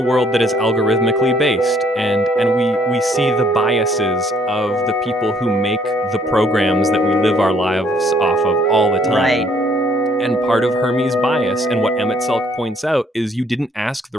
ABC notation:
X:1
M:4/4
L:1/8
Q:1/4=76
K:B
V:1 name="Flute"
=g g g g g g g g | f f f f f f f f | f4 g2 f2 | f2 d3 e f2 |]
V:2 name="Oboe"
e e e e e e e e | d d d d d d d d | d4 c d e2 | d2 d4- d z |]
V:3 name="Clarinet"
B B B B B B B B | B B B B B B B B | B4 B2 A2 | B2 B4- B z |]
V:4 name="French horn"
=G4 B4 | G3 z F2 z2 | D3 F G3 C | C2 B,4- B, z |]
V:5 name="Bassoon" clef=bass
B,, B,, B,, B,, B,, B,, B,, B,, | B,, B,, B,, B,, B,, B,, B,, B,, | D,,4 E,,2 F,,2 | B,,6- B,, z |]